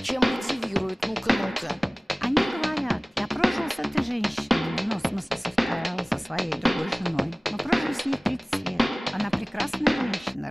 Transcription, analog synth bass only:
0.09 G1
0.23 G1
0.49 G1
0.63 G1
0.76 C2
1.03 C2
1.16 C2
1.30 C2
1.43 C2
1.70 C2
1.83 C2
2.10 G1
2.23 C2
2.37 C2
2.64 C2
2.77 C2
2.90 D2
3.17 D2
3.31 D2
3.44 D2
3.57 D2
3.84 D2
3.98 D2
4.24 D2
4.38 D2
4.51 D2
4.78 D1
4.91 D1
5.05 B1
5.31 B1
5.45 B1
5.58 B1
5.72 B1
5.98 B1
6.12 B1
6.39 F#1
6.52 B1
6.65 B1
6.92 B1
7.05 B1
7.19 G1
7.46 G1
7.59 G1
7.72 G1
7.86 G1
8.13 G1
8.26 G1
8.53 G2
8.66 G1
8.80 G1
9.06 G1
9.20 G1
9.33 C2
9.60 C2
9.73 C2
9.87 C2
10.00 C2
10.27 C2

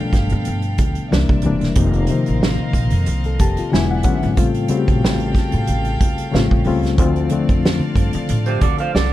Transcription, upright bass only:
0.13 G1
0.32 G2
0.47 G1
0.80 D2
1.12 C2
1.30 C2
1.45 E1
1.77 F1
2.28 A1
2.74 A#1
2.92 F2
3.07 C2
3.40 F1
3.73 E1
4.23 G#1
4.38 A1
4.89 A#1
5.03 A1
5.54 A2
5.69 A1
6.01 C#2
6.34 A1
6.52 A1
6.66 C#2
6.99 D2
7.50 F2
7.96 G2
8.15 D3
8.30 A2
8.62 D2
8.95 C2

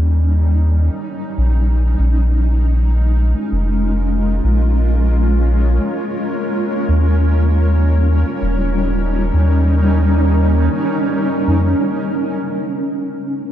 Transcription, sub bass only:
Already playing: D#2
1.38 A#1
1.99 A#1
3.52 F1
4.44 A#1
6.89 D#2
8.42 D#1
9.33 D#2
11.47 F2

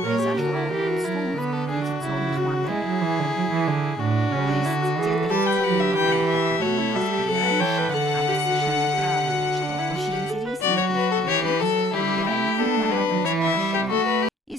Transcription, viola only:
0.06 A#4
0.22 G4
0.38 F#4
0.55 E4
0.72 G4
0.88 F#4
1.04 E4
1.38 B3
1.70 D4
2.04 E4
2.37 F#4
2.69 E4
4.00 D4
4.32 C#4
4.49 D4
4.65 E4
4.82 F#4
4.97 G#4
5.14 A4
5.30 G4
6.61 F#4
6.77 E4
6.94 F#4
7.12 G4
7.28 A4
7.44 B4
7.60 C#5
7.78 B4
7.94 A4
8.28 G4
8.45 F#4
8.62 A4
8.95 G4
9.29 F#4
9.62 D4
9.79 E4
9.96 F#4
10.12 G4
10.29 A4
10.46 B4

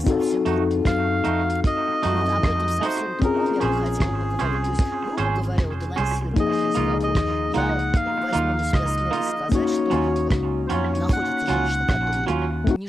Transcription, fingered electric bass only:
0.47 F2
0.86 F#2
1.26 F2
2.05 F#2
2.44 F2
3.63 A#1
4.01 G#1
4.41 C2
5.19 G#1
5.59 F1
5.99 C2
6.77 C#2
7.16 D#2
7.56 C#2
8.35 D#2
8.74 C#2
9.92 D#2
10.31 C#2
10.71 F2
11.50 C#2
11.89 A#1
12.29 D#2

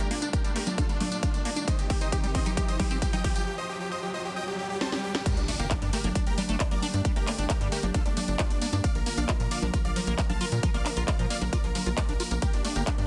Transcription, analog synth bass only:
5.37 G1
5.59 G1
5.82 G2
6.04 G1
6.27 G1
6.49 G1
6.71 G1
6.94 G2
7.16 G1
7.39 G1
7.61 G2
7.83 G1
8.06 G1
8.28 G1
8.50 G1
8.73 G2
8.95 A#1
9.18 A#1
9.40 A#2
9.63 A#1
9.85 A#1
10.07 A#1
10.30 A#1
10.52 A#2
10.74 A#1
10.97 A#1
11.19 A#2
11.42 A#1
11.64 A#1
11.86 A#1
12.09 A#1
12.31 A#1
12.53 G1
12.76 G1
12.98 G2

